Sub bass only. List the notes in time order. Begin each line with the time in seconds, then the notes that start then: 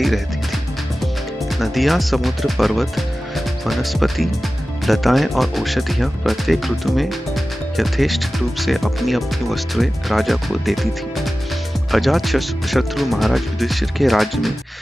Already playing: D2
0.19 D2
0.53 D2
0.78 D2
1.02 D2
1.41 A1
1.76 D2
2.14 D2
2.48 D2
2.73 D2
2.97 D2
3.36 A1
3.71 D2
4.09 D2
4.44 D2
4.68 D2
4.93 D2
5.31 A1
5.66 D2
6.04 D2
6.39 D2
6.64 D2
6.88 E2
7.26 A#1
7.61 E2
7.99 E2
8.34 E2
8.58 E2
8.83 E2
9.21 A#1
9.56 E2
9.94 E2
10.29 E2
10.54 E2
10.78 E2
11.17 A#1
11.51 E2
11.90 E2
12.24 E2
12.49 E2
12.73 E2
13.12 A#1
13.47 E2
13.85 E2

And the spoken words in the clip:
ही रहती थी। नदियाँ समुद्र पर्वत वनस्पति लताएँ और औषधियाँ प्रत्येक ऋतु में यथेष्ट रूप से अपनी अपनी वस्तुएँ राजा को देती थी। अजात शत्रु महाराज युधिष्ठिर के राज्य में